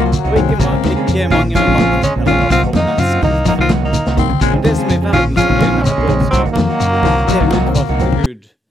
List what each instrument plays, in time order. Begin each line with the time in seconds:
Already playing: fingered electric bass C2, trumpet F#3, tenor saxophone A#3
0.00 tine electric piano F#3 A#3 F4
0.05 baritone saxophone F3
0.12 baritone saxophone F#3, closed hi-hat, high conga, shekere
0.24 fingered electric bass C2, clean electric guitar D#4 F#4, closed hi-hat
0.36 clean electric guitar D#3, tine electric piano F#3 A#3 C4, baritone saxophone G#3, closed hi-hat, high conga, low conga, shekere
0.49 clean electric guitar C#3, high conga
0.60 fingered electric bass A#1, clean electric guitar C#3 F3 C4 C#4 G#4, baritone saxophone A#3, kick, closed hi-hat, high conga, shekere
0.72 tine electric piano C#3 G#3 C4, kick
0.84 fingered electric bass D#2, clean electric guitar D#3, snare, closed hi-hat, high conga, shekere
0.96 clean electric guitar C4 C#4 G#4, closed hi-hat
1.07 fingered electric bass F2, clean electric guitar C#3, closed hi-hat, high conga, shekere
1.20 clean electric guitar C4 C#4 G#4
1.31 fingered electric bass A#1, clean electric guitar D#3, trumpet C#4, tenor saxophone F4, open hi-hat, high conga, low conga, shekere
1.55 clean electric guitar F3 C4 C#4 G#4, trumpet C#4, tenor saxophone F4, kick, closed hi-hat, high conga, low conga, shekere
1.67 fingered electric bass A#1, tine electric piano C#3 G#3 C4, clean electric guitar F3, kick
1.78 clean electric guitar F3 C4 C#4 G#4, kick, snare, closed hi-hat, high conga, shekere
1.92 tine electric piano C#3 G#3 C4
2.02 trumpet G#3, tenor saxophone C#4, closed hi-hat, high conga, shekere
2.15 fingered electric bass A#1, clean electric guitar C4 C#4, muted clean electric guitar stroke
2.26 tine electric piano C#3 G#3 C4, clean electric guitar D#3, trumpet C#4, tenor saxophone F4, snare, closed hi-hat, high conga, low conga, shekere
2.39 clean electric guitar C#3, snare, high conga
2.50 fingered electric bass C2, clean electric guitar C3 F#3 A#3 D#4 F#4, trumpet C4, tenor saxophone F4, kick, closed hi-hat, high conga, shekere
2.63 tine electric piano D#3 F#3 A#3, kick, closed hi-hat
2.73 fingered electric bass F2, clean electric guitar D#3, trumpet A#3, tenor saxophone D#4, snare, closed hi-hat, high conga, shekere
2.87 clean electric guitar A#3 D#4 F#4, snare, closed hi-hat
2.98 fingered electric bass F#2, clean electric guitar C#3, trumpet C4, tenor saxophone F4, closed hi-hat, high conga, shekere
3.11 clean electric guitar A#3 D#4 F#4, closed hi-hat
3.22 fingered electric bass C2, clean electric guitar D#3, trumpet A#3, tenor saxophone D#4, open hi-hat, high conga, low conga, shekere
3.34 closed hi-hat
3.45 clean electric guitar F3 F#3 A#3 D#4 F#4, trumpet A#3, tenor saxophone D#4, kick, closed hi-hat, high conga, low conga, shekere
3.58 fingered electric bass C2, tine electric piano D#3 F#3 A#3, clean electric guitar D#3, trumpet C4, tenor saxophone F4
3.69 clean electric guitar F3 F#3 A#3 D#4 F#4, snare, closed hi-hat, high conga, shekere
3.82 tine electric piano D#3 F#3 A#3, trumpet A#3, tenor saxophone D#4
3.93 closed hi-hat, high conga, shekere
4.06 fingered electric bass C2, clean electric guitar A#3 D#4 F#4, snare, closed hi-hat
4.16 tine electric piano D#3 F#3 A#3, clean electric guitar D#3, baritone saxophone C4, kick, closed hi-hat, high conga, low conga, shekere
4.30 clean electric guitar C#3, high conga
4.41 fingered electric bass A#1, clean electric guitar C#3 F3 C4 C#4 G#4, baritone saxophone G#3, kick, closed hi-hat, shekere
4.53 tine electric piano C#3 G#3 C4, kick
4.64 fingered electric bass D#2, clean electric guitar D#3, baritone saxophone F3, snare, closed hi-hat, high conga, shekere
4.78 clean electric guitar C4 C#4 G#4, closed hi-hat
4.89 fingered electric bass F2, clean electric guitar C#3, closed hi-hat, shekere
5.02 clean electric guitar C4 C#4 G#4
5.13 fingered electric bass A#1, clean electric guitar D#3, trumpet C#4, tenor saxophone F4, open hi-hat, high conga, low conga, shekere
5.36 clean electric guitar F3 C4 C#4 G#4, trumpet C#4, tenor saxophone F4, kick, closed hi-hat, high conga, shekere
5.48 fingered electric bass A#1, tine electric piano C#3 G#3 C4, clean electric guitar D#3, kick
5.59 clean electric guitar F3 C4 C#4 G#4, kick, snare, closed hi-hat, high conga, shekere
5.74 tine electric piano C#3 G#3 C4
5.82 trumpet G#3, tenor saxophone C#4, closed hi-hat, high conga, shekere
5.97 fingered electric bass A#1, clean electric guitar C4 C#4 G#4
6.08 tine electric piano C#3 G#3 C4, clean electric guitar D#3, closed hi-hat, high conga, low conga, shekere
6.20 clean electric guitar C#3, high conga
6.31 fingered electric bass C2, trumpet F#3, clean electric guitar F#3 A#3 D#4 F#4, tenor saxophone C4, muted clean electric guitar stroke, kick, closed hi-hat, high conga, shekere
6.45 tine electric piano D#3 F#3 A#3, kick, closed hi-hat
6.53 clean electric guitar D#3, trumpet F#3, tenor saxophone A#3, closed hi-hat, high conga, shekere
6.58 fingered electric bass F2, snare
6.69 clean electric guitar A#3 D#4 F#4, snare, closed hi-hat
6.79 fingered electric bass F#2, clean electric guitar C#3, closed hi-hat, high conga, shekere
6.93 clean electric guitar A#3 D#4 F#4, closed hi-hat
7.03 fingered electric bass C2, clean electric guitar D#3, baritone saxophone F3, snare, open hi-hat, high conga, low conga, shekere
7.18 closed hi-hat
7.27 clean electric guitar F3 F#3 A#3 D#4 F#4, baritone saxophone F#3, kick, closed hi-hat, shekere
7.41 fingered electric bass C2, tine electric piano D#3 F#3 A#3, clean electric guitar D#3, kick
7.51 clean electric guitar F3 F#3 A#3 D#4 F#4, kick, snare, closed hi-hat, high conga, shekere
7.66 tine electric piano D#3 F#3 C4, baritone saxophone C4
7.75 baritone saxophone A#3, closed hi-hat, high conga, shekere
7.88 fingered electric bass C2, clean electric guitar A#3 D#4 F#4, closed hi-hat
7.99 tine electric piano D#3 F#3 C4, closed hi-hat, low conga, shekere
8.12 clean electric guitar C#3, high conga